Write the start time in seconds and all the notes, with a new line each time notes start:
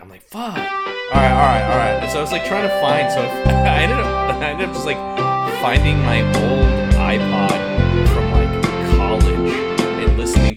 0.57 G4
0.86 B4
1.14 C2 C3 E3 G3 C4 G4 C5
1.42 G3 C4 G4 C5
1.71 C3 E3 G3 C4 G4 C5
2.01 G3 C4 G4 C5 E5
2.29 G3 C4 G4 C5 E5
2.44 G3 C4 G4 C5
2.58 G3 C4 G4 C5 D5
2.87 C3 E3 G3 C4 G4 C5
3.17 G3 C4 G4 C5
3.31 G3 C4 G4 C5
3.45 C2 C3 E3 G3 C4 G4 C5
3.73 G3 C4 G4 C5
4.03 C3 E3 G3 C4 G4 C5
4.32 G3 C4 G4 C5
4.59 G3 C4 G4 C5
4.75 G3 C4 G4 C5
4.89 G3 C4 G4 C5
5.17 C3 E3 G3 C4 G4 C5
5.46 G3 C4 G4 B4 C5
5.60 G3 C4 G4 C5
5.74 G1 G2 D3 G3 C4 D4 G4 C5, kick, closed hi-hat
6.03 G3 D4 G4 C5
6.32 G3 D4 G4 C5, cross-stick, closed hi-hat
6.61 D3 G3 C4 D4 G4 C5, kick
6.65 G2
6.91 G3 D4 G4 C5, kick, closed hi-hat
7.05 D4 G4 C5
7.19 G3 D4 G4 B4 C5
7.48 G2 D3 G3 C4 D4 G4 C5, cross-stick, closed hi-hat
7.76 F1 F2 C3 F3 A3 C4 F4 A4
7.91 C4 F4 A4
8.05 F3 A3 C4 F4 A4, kick, closed hi-hat
8.33 A3 C4 F4 A4, kick
8.62 F2 C3 F3 A3 C4 F4 A4, cross-stick, closed hi-hat
8.90 A3 C4 F4 A4, kick
9.19 A3 C4 F4 A4, kick, closed hi-hat
9.34 C4 F4 A4
9.49 F2 C3 F3 A3 C4 F4 A4
9.78 F3 A3 C4 F4 A4, cross-stick, closed hi-hat
10.06 A3 C4 F4 A4, kick
10.21 C4 F4 A4
10.35 C2 C3 E3 G3 C4 E4 C5, kick, crash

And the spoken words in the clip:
I'm like, fuck. All right, all right, all right. And so I was like trying to find. So I, I ended up I ended up just like finding my old iPod from like college and listening